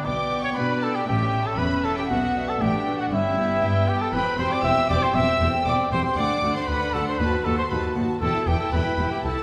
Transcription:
0.04 double bass section B1, lute B2, cello section B2, viola section B3, trumpet D5, violin section G5 D6
0.31 lute B3 E4 G4
0.42 trumpet C#5, violin section C#6
0.55 double bass section B2, lute B3, cello section B3, viola section D4, trumpet B4, violin section D5 B5
0.80 lute B3 E4 G4, trumpet A4, violin section A5
0.92 trumpet G4, violin section G5
1.04 double bass section A1, lute A2, viola section C#4, violin section E5 G5
1.08 cello section A2, trumpet G4
1.33 lute C#4 E4 A4
1.44 trumpet A4, violin section A5
1.56 double bass section E1, lute E2, cello section E2, trumpet B4, violin section B5
1.83 lute C#4 E4 A4, trumpet A4, violin section A5
1.96 trumpet G4, violin section G5
2.08 double bass section B1, lute B2, cello section B2, viola section B3, trumpet F#4, violin section F#5
2.36 lute B3 D4 F#4
2.47 trumpet A4, violin section A5
2.60 double bass section A1, cello section A2, lute A2, viola section D4, trumpet G4, violin section G5
2.86 lute B3 D4 F#4
2.98 trumpet F#4, violin section F#5
3.11 double bass section G1, lute G2, cello section G2, viola section C#4, trumpet E4, violin section E5
3.37 viola section B3, lute B3 E4 G4
3.62 double bass section G2, cello section G3, lute G3, viola section B3, violin section G5
3.87 lute B3 E4 G4, trumpet G4, violin section G5
4.00 trumpet A4, violin section A5
4.13 double bass section E1, lute E2, cello section E2, viola section C4, trumpet B4, violin section G5 B5
4.37 double bass section E1, lute E2 C4 E4 G4, cello section E2, viola section C4, trumpet C5, violin section G5 C6
4.51 trumpet D5, violin section D6
4.62 double bass section E1, lute E2, cello section E2, viola section C4, trumpet E5, violin section G5 E6
4.88 double bass section E1, lute E2 C4 E4 G4, cello section E2, viola section C4, trumpet D5, violin section G5 D6
5.01 trumpet C5, violin section C6
5.14 double bass section E1, cello section E2, lute E2, viola section C4, trumpet E5, violin section G5 E6
5.40 double bass section E1, lute E2 C4 G4 A4, cello section E2, viola section C4, violin section G5
5.65 double bass section E1, lute E2, cello section E2, viola section C4, trumpet D5, violin section G5 D6
5.91 double bass section E1, lute E2 C4 G4 A4, cello section E2, viola section C4, trumpet C5, violin section G5 C6
6.04 trumpet C5, violin section C6
6.16 double bass section D2, cello section D2, lute D2, viola section D4, trumpet D5, violin section F#5 D6
6.42 double bass section D2, cello section D2, lute D2 A3 F#4 A4, viola section D4, violin section F#5
6.55 trumpet C5, violin section C6
6.66 double bass section D2, cello section D2, lute D2, viola section D4, trumpet B4, violin section F#5 B5
6.92 double bass section D2, lute D2 A3 F#4 A4, cello section D2, viola section D4, trumpet A4, violin section F#5 A5
7.06 trumpet C5, violin section C6
7.19 double bass section D#2, cello section D#2, lute D#2, viola section F#4, trumpet B4, violin section A5 B5
7.44 double bass section D#2, lute D#2 B3 F#4 A4, cello section D#2, viola section F#4, trumpet A4, violin section A5
7.57 trumpet C5, violin section C6
7.70 double bass section D#2, lute D#2, cello section D#2, viola section F#4, trumpet B4, violin section A5 B5
7.95 lute D#2 B3 F#4 A4, cello section D#2, double bass section D#2, viola section F#4, violin section A5
8.21 double bass section E1, lute E2, cello section E2, viola section E4, trumpet A4, violin section G5 A5
8.46 double bass section E1, lute E2 B3 E4 G4, cello section E2, viola section E4, trumpet G4, violin section G5
8.59 trumpet A4, violin section A5
8.72 double bass section E1, lute E2, cello section E2, viola section E4, trumpet B4, violin section G5 B5
8.98 double bass section E1, lute E2 B3 E4 G4, cello section E2, viola section E4, violin section G5
9.12 trumpet G4, violin section G5
9.23 double bass section C2, cello section C2, viola section E4, trumpet A4, violin section A5

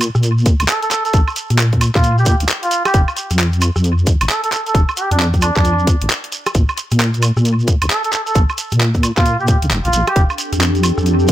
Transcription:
0.01 closed hi-hat, high woodblock, shekere
0.15 wobble bass A#2, cross-stick, shekere
0.23 closed hi-hat, shekere
0.38 shekere
0.46 kick, closed hi-hat, shekere
0.60 wobble bass D2, closed hi-hat, high woodblock, shekere
0.68 muted trumpet A4, clap, closed hi-hat, shekere
0.82 muted trumpet A4, closed hi-hat, shekere
0.91 muted trumpet A4, clap, closed hi-hat, shekere
1.05 muted trumpet A4, closed hi-hat, shekere
1.13 wobble bass A#1, kick, closed hi-hat, shekere
1.28 high woodblock, shekere
1.36 closed hi-hat, shekere
1.50 wobble bass A#2, cross-stick, closed hi-hat, shekere
1.59 clap, shekere
1.73 kick, closed hi-hat, shekere
1.81 closed hi-hat, high woodblock, shekere
1.95 wobble bass A#2, muted trumpet F4, kick, cross-stick, clap, shekere
2.04 closed hi-hat, shekere
2.18 muted trumpet G4, shekere
2.26 muted trumpet G4, kick, closed hi-hat, shekere
2.40 wobble bass D2, closed hi-hat, shekere
2.49 clap, closed hi-hat, shekere
2.63 muted trumpet F4, closed hi-hat, shekere
2.71 closed hi-hat, shekere
2.85 muted trumpet G4, cross-stick, closed hi-hat, high woodblock, shekere
2.94 wobble bass F1, kick, closed hi-hat, shekere
3.08 high woodblock, shekere
3.17 closed hi-hat, shekere
3.31 wobble bass F2, cross-stick, closed hi-hat, shekere
3.39 clap, shekere
3.53 closed hi-hat, shekere
3.61 closed hi-hat, high woodblock, shekere
3.76 wobble bass F2, cross-stick, shekere
3.84 closed hi-hat, shekere
3.98 shekere
4.07 kick, closed hi-hat, shekere
4.21 wobble bass A1, closed hi-hat, high woodblock, shekere
4.29 muted trumpet A4, clap, closed hi-hat, shekere
4.44 muted trumpet A4, closed hi-hat, shekere
4.52 muted trumpet A4, clap, closed hi-hat, shekere
4.66 muted trumpet A4, closed hi-hat, shekere
4.75 wobble bass F1, kick, closed hi-hat, shekere
4.89 high woodblock, shekere
4.97 muted trumpet G4, closed hi-hat, shekere
5.11 wobble bass F2, muted trumpet D4, cross-stick, closed hi-hat, shekere
5.20 clap, shekere
5.34 kick, closed hi-hat, shekere
5.42 muted trumpet D4, closed hi-hat, high woodblock, shekere
5.55 wobble bass F2, muted trumpet D4, kick, cross-stick, clap, shekere
5.65 closed hi-hat, shekere
5.79 shekere
5.87 kick, closed hi-hat, shekere
6.01 wobble bass A1, closed hi-hat, shekere
6.10 clap, closed hi-hat, shekere
6.24 closed hi-hat, shekere
6.32 closed hi-hat, shekere
6.46 cross-stick, closed hi-hat, high woodblock, shekere
6.55 wobble bass A#1, kick, closed hi-hat, shekere
6.69 high woodblock, shekere
6.77 closed hi-hat, shekere
6.91 wobble bass A#2, cross-stick, closed hi-hat, shekere
7.00 clap, shekere
7.14 closed hi-hat, shekere
7.22 closed hi-hat, high woodblock, shekere
7.37 wobble bass A#2, cross-stick, shekere
7.45 closed hi-hat, shekere
7.59 shekere
7.68 kick, closed hi-hat, shekere
7.82 wobble bass D2, closed hi-hat, high woodblock, shekere
7.90 muted trumpet A4, clap, closed hi-hat, shekere
8.04 muted trumpet A4, closed hi-hat, shekere
8.12 muted trumpet A4, clap, closed hi-hat, shekere
8.27 muted trumpet A4, closed hi-hat, shekere
8.35 wobble bass A#1, kick, closed hi-hat, shekere
8.49 high woodblock, shekere
8.58 closed hi-hat, shekere
8.71 wobble bass A#2, cross-stick, closed hi-hat, shekere
8.80 clap, shekere
8.94 kick, closed hi-hat, shekere
9.03 closed hi-hat, high woodblock, shekere
9.17 wobble bass A#2, muted trumpet F4, kick, cross-stick, clap, shekere
9.26 closed hi-hat, shekere
9.40 muted trumpet G4, shekere
9.48 muted trumpet G4, kick, closed hi-hat, shekere
9.62 wobble bass D2, closed hi-hat, shekere
9.71 wobble bass F1, clap, closed hi-hat, shekere
9.85 wobble bass A#1, muted trumpet F4, closed hi-hat, shekere
9.93 wobble bass A#1, closed hi-hat, shekere
10.07 muted trumpet G4, cross-stick, closed hi-hat, high woodblock, shekere
10.16 wobble bass F1, ambient pad C4 D4 G4 A4, kick, closed hi-hat, shekere
10.30 high woodblock, shekere
10.38 closed hi-hat, shekere
10.53 wobble bass F2, cross-stick, closed hi-hat, shekere
10.57 ambient pad G4
10.61 clap, shekere
10.75 closed hi-hat, shekere
10.83 closed hi-hat, high woodblock, shekere
10.98 wobble bass F2, cross-stick, shekere
11.06 closed hi-hat, shekere
11.19 shekere
11.28 closed hi-hat, shekere

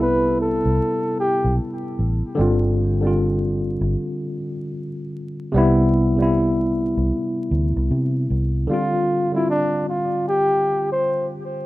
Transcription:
Already playing: fingered electric bass C2, tine electric piano C3 G3 B3 E4
0.02 flugelhorn B4
0.41 flugelhorn A4
0.65 fingered electric bass C2
1.20 flugelhorn G4
1.44 fingered electric bass B1
1.99 fingered electric bass A1
2.35 fingered electric bass G1, tine electric piano D3 G3 C4
2.41 tine electric piano F4
3.01 tine electric piano D3 G3
3.05 tine electric piano C4 F4
3.81 fingered electric bass G1
5.52 fingered electric bass C2, tine electric piano C3 G3
5.56 tine electric piano B3 E4
6.16 tine electric piano C3 G3 B3
6.22 tine electric piano E4
6.97 fingered electric bass C2
7.51 fingered electric bass D2
7.76 fingered electric bass C2
7.91 fingered electric bass C3
8.30 fingered electric bass C2
8.67 tine electric piano D3 G3, flugelhorn F4
8.71 tine electric piano C4 F4
9.32 tine electric piano D3 G3 C4, flugelhorn E4
9.38 tine electric piano F4
9.50 flugelhorn D4
9.89 flugelhorn F4
10.28 flugelhorn G4
10.92 flugelhorn C5

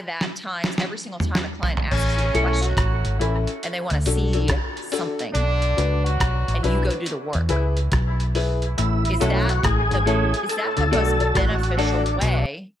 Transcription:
0.21 snare
0.64 snare
0.78 snare
1.20 mid tom
1.35 snare
1.63 floor tom
1.77 floor tom
1.91 fingered electric bass A1, horn section C#3 C#4, crash
2.18 closed hi-hat
2.34 fingered electric bass B1, clean electric guitar A3 E4 A4 C#5, upright piano C#4 E4 A4, closed hi-hat
2.61 horn section F#3 F#4, closed hi-hat
2.77 fingered electric bass A1, kick, cross-stick, closed hi-hat
3.05 fingered electric bass G#1, closed hi-hat
3.19 fingered electric bass A1, horn section E3 E4, upright piano C#4 E4 A4, closed hi-hat
3.47 closed hi-hat
3.63 closed hi-hat
3.90 fingered electric bass D2, closed hi-hat
4.06 fingered electric bass B1, upright piano D4 F#4 A4, closed hi-hat
4.33 upright piano D4 F#4 A4, closed hi-hat
4.48 kick, cross-stick, closed hi-hat
4.77 closed hi-hat
4.92 upright piano D4 F#4 A4, open hi-hat
5.19 closed hi-hat
5.34 fingered electric bass B1, horn section D3 D4, closed hi-hat
5.62 closed hi-hat
5.77 fingered electric bass C#2, upright piano D4 F#4 B4, closed hi-hat
6.05 horn section F#3 F#4, closed hi-hat
6.20 fingered electric bass B1, kick, cross-stick, closed hi-hat
6.48 fingered electric bass A1, closed hi-hat
6.63 fingered electric bass B1, horn section E3 E4, upright piano D4 F#4 B4, closed hi-hat
6.90 closed hi-hat
7.06 closed hi-hat
7.33 fingered electric bass E2, closed hi-hat
7.49 fingered electric bass C#2, horn section E3 E4, upright piano E4 G#4 B4, closed hi-hat
7.77 closed hi-hat
7.92 fingered electric bass B1, kick, cross-stick, closed hi-hat
8.20 closed hi-hat
8.35 upright piano E4 G#4 B4, open hi-hat
8.62 closed hi-hat
8.78 fingered electric bass A1, clav A2, tonewheel organ E4, closed hi-hat
9.05 closed hi-hat
9.20 fingered electric bass B1, clav B2, clean electric guitar A3 C#4 E4 A4, upright piano E4 A4 C#5, tonewheel organ F#4, closed hi-hat
9.49 closed hi-hat
9.63 fingered electric bass A1, clav A2, tonewheel organ G#4, kick, cross-stick, closed hi-hat
9.91 fingered electric bass G#1, clav G#2, closed hi-hat
10.06 fingered electric bass A1, clav A2, clean electric guitar A3 C#4 E4 A4, upright piano E4 A4 C#5, closed hi-hat
10.34 closed hi-hat
10.49 tonewheel organ A4, closed hi-hat
10.77 fingered electric bass D2, clav D3, closed hi-hat
10.91 fingered electric bass B1, clav B2, clean electric guitar A3 D4 F#4 A4, upright piano F#4 A4 D5, closed hi-hat
11.18 upright piano F#4 A4 D5, muted clean electric guitar stroke, closed hi-hat
11.35 fingered electric bass A1, clav A2, tonewheel organ F#4, kick, cross-stick, closed hi-hat
11.63 closed hi-hat
11.77 clean electric guitar A3 D4 F#4 A4, tonewheel organ D4, upright piano F#4 A4 D5, open hi-hat
12.06 closed hi-hat
12.21 fingered electric bass B1, clav B2, closed hi-hat

